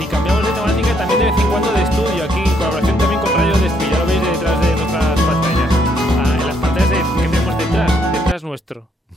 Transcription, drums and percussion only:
0.01 closed hi-hat soft
0.13 kick medium
0.13 cross-stick medium
0.13 closed hi-hat soft
0.29 kick medium
0.29 closed hi-hat soft
0.43 cross-stick medium
0.43 closed hi-hat soft
0.55 closed hi-hat soft
0.67 kick medium
0.67 cross-stick medium
0.67 closed hi-hat soft
0.83 kick medium
0.83 cross-stick medium
0.83 closed hi-hat medium
0.97 closed hi-hat soft
1.09 cross-stick medium
1.09 closed hi-hat soft
1.21 kick medium
1.37 kick medium
1.37 cross-stick medium
1.37 closed hi-hat medium
1.52 closed hi-hat soft
1.63 cross-stick medium
1.63 closed hi-hat soft
1.75 kick medium
1.75 cross-stick medium
1.91 kick medium
1.91 closed hi-hat medium
2.06 cross-stick medium
2.06 closed hi-hat soft
2.17 closed hi-hat soft
2.29 kick medium
2.29 cross-stick medium
2.45 kick medium
2.45 closed hi-hat medium
2.60 cross-stick medium
2.71 closed hi-hat soft
2.83 kick medium
2.83 cross-stick medium
2.99 kick medium
2.99 cross-stick medium
2.99 closed hi-hat medium
3.25 cross-stick medium
3.25 closed hi-hat soft
3.38 kick soft
3.38 closed hi-hat soft
3.54 kick medium
3.54 cross-stick medium
3.54 closed hi-hat medium
3.68 closed hi-hat soft
3.80 cross-stick medium
3.80 closed hi-hat soft
3.92 kick medium
3.92 cross-stick medium
4.08 kick medium
4.08 closed hi-hat medium
4.22 cross-stick medium
4.34 closed hi-hat soft
4.46 kick medium
4.46 cross-stick soft
4.46 closed hi-hat soft
4.62 kick medium
4.62 closed hi-hat medium
4.76 cross-stick medium
4.76 closed hi-hat soft
4.88 closed hi-hat soft
5.00 kick medium
5.00 cross-stick medium
5.00 closed hi-hat soft
5.16 kick medium
5.16 cross-stick medium
5.16 closed hi-hat medium
5.31 closed hi-hat soft
5.42 cross-stick medium
5.42 closed hi-hat soft
5.54 kick medium
5.70 kick medium
5.70 cross-stick medium
5.70 closed hi-hat medium
5.85 closed hi-hat soft
5.96 cross-stick medium
5.96 closed hi-hat soft
6.08 kick medium
6.08 cross-stick medium
6.25 kick medium
6.25 closed hi-hat medium
6.39 cross-stick medium
6.39 closed hi-hat soft
6.51 closed hi-hat soft
6.63 kick medium
6.63 cross-stick medium
6.79 kick medium
6.79 closed hi-hat medium
6.93 cross-stick medium
7.05 closed hi-hat soft
7.17 kick medium
7.17 cross-stick medium
7.33 kick medium
7.33 cross-stick medium
7.33 closed hi-hat medium
7.59 cross-stick medium
7.59 closed hi-hat soft
7.71 kick medium
7.71 closed hi-hat soft
7.87 kick medium
7.87 cross-stick medium
7.87 closed hi-hat medium
8.02 closed hi-hat soft
8.14 cross-stick medium
8.14 closed hi-hat soft
8.26 kick medium
8.26 cross-stick medium

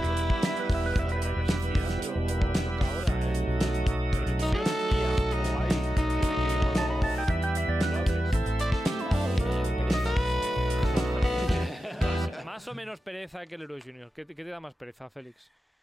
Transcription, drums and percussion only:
0.04 closed hi-hat soft
0.17 closed hi-hat medium
0.30 kick medium
0.43 snare loud
0.43 closed hi-hat medium
0.56 closed hi-hat soft
0.70 kick medium
0.70 snare soft
0.70 open hi-hat medium
0.96 kick medium
0.96 closed hi-hat medium
1.09 closed hi-hat soft
1.22 closed hi-hat medium
1.48 snare loud
1.48 closed hi-hat medium
1.62 closed hi-hat soft
1.75 kick medium
1.75 open hi-hat medium
1.89 snare soft
1.89 closed hi-hat soft
2.02 closed hi-hat medium
2.28 closed hi-hat medium
2.42 kick medium
2.55 snare loud
2.55 closed hi-hat medium
2.81 kick medium
2.81 snare soft
2.81 open hi-hat medium
3.07 kick medium
3.07 closed hi-hat medium
3.21 closed hi-hat soft
3.34 closed hi-hat medium
3.61 snare loud
3.61 closed hi-hat medium
3.74 closed hi-hat soft
3.87 kick medium
3.87 closed hi-hat medium
4.13 kick medium
4.13 closed hi-hat medium
4.27 closed hi-hat soft
4.39 closed hi-hat medium
4.53 kick medium
4.65 snare loud
4.65 closed hi-hat medium
4.79 closed hi-hat soft
4.91 kick medium
4.91 open hi-hat medium
5.17 kick medium
5.17 closed hi-hat medium
5.31 closed hi-hat soft
5.44 snare soft
5.44 closed hi-hat medium
5.70 snare loud
5.70 closed hi-hat medium
5.83 closed hi-hat soft
5.97 kick medium
5.97 closed hi-hat medium
6.10 closed hi-hat soft
6.22 kick medium
6.22 closed hi-hat medium
6.49 closed hi-hat medium
6.62 kick medium
6.75 snare loud
6.75 closed hi-hat medium
7.02 kick medium
7.02 open hi-hat medium
7.28 kick medium
7.28 closed hi-hat medium
7.42 closed hi-hat soft
7.55 closed hi-hat medium
7.81 snare loud
7.81 closed hi-hat medium
7.94 closed hi-hat soft
8.06 kick medium
8.06 snare soft
8.06 closed hi-hat medium
8.33 kick medium
8.33 closed hi-hat medium
8.46 closed hi-hat soft
8.59 closed hi-hat medium
8.72 kick medium
8.72 snare soft
8.85 snare loud
8.85 closed hi-hat medium
8.99 closed hi-hat soft
9.11 kick medium
9.11 open hi-hat medium
9.38 kick loud
9.38 closed hi-hat medium
9.52 closed hi-hat soft
9.64 closed hi-hat medium
9.90 snare medium
9.90 closed hi-hat medium
10.04 snare soft
10.04 closed hi-hat soft
10.17 kick medium
10.17 open hi-hat medium
10.30 closed hi-hat soft
10.42 closed hi-hat medium
10.70 closed hi-hat medium
10.83 kick medium
10.83 snare soft
10.96 snare loud
10.96 closed hi-hat medium
11.23 kick medium
11.23 open hi-hat medium
11.37 snare soft
11.49 kick medium
11.49 snare medium
12.01 kick medium
12.01 crash medium

